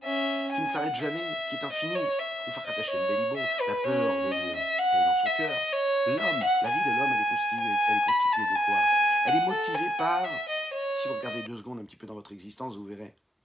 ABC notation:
X:1
M:4/4
L:1/16
Q:1/4=63
K:C#m
V:1 name="Violin"
[Ce]2 g f e3 d c e2 d c2 e B | [Cc]2 d e f2 e d c2 e f g4 | [K:G#phr] g2 b a g3 f A g f e d c2 d |]